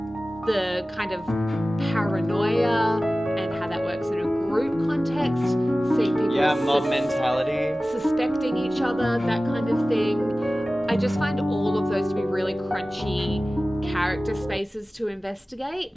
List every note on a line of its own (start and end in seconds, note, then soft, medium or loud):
0.00 1.27 G#2 soft
0.00 1.27 D#4 soft
0.00 0.72 D#5 soft
0.00 1.27 F5 soft
0.00 0.14 G#5 soft
0.00 0.15 A#5 soft
0.00 0.43 D#6 soft
0.15 0.59 A#5 soft
0.43 0.88 D#6 soft
0.72 1.15 D#5 soft
0.99 1.25 A#5 soft
1.28 5.16 A2 medium
1.53 1.93 E3 medium
1.80 2.19 C#4 soft
2.05 2.44 E4 soft
2.30 2.68 G#4 medium
2.56 2.93 C#5 soft
2.78 3.16 G#4 medium
3.02 3.40 E5 medium
3.26 3.64 C#5 medium
3.51 3.89 E5 medium
3.76 4.14 C#5 medium
4.01 4.39 G#4 soft
4.24 4.62 E4 medium
4.49 4.86 C#4 soft
4.72 5.10 E3 soft
4.97 5.20 C#4 soft
5.20 8.94 B2 medium
5.43 5.81 F#3 medium
5.68 6.05 C#4 medium
5.90 6.28 D#4 medium
6.15 6.52 A4 medium
6.39 6.75 C#5 medium
6.62 6.99 A4 medium
6.85 7.21 D#5 medium
7.09 7.46 C#5 medium
7.34 7.70 D#5 medium
7.55 7.94 C#5 medium
7.80 8.18 A4 medium
8.04 8.42 D#4 medium
8.29 8.66 C#4 medium
8.52 8.89 F#3 soft
8.77 8.99 C#4 medium
9.00 10.86 A#2 medium
9.24 9.60 F3 soft
9.47 9.84 C#4 medium
9.71 10.08 D#4 soft
9.96 10.32 G#4 medium
10.19 10.56 C5 soft
10.42 10.80 C#5 medium
10.66 10.90 D#5 medium
10.91 12.95 G2 medium
11.16 11.56 D3 soft
11.41 11.81 D4 soft
11.66 12.07 F#4 soft
11.92 12.33 G4 soft
12.17 12.60 B4 soft
12.44 12.87 D5 soft
12.71 12.98 F#5 medium
12.99 14.60 C#2 soft
13.27 13.71 G#2 soft
13.57 14.00 D#4 soft
13.84 14.28 F4 soft
14.13 14.57 G#4 soft
14.41 14.60 C5 soft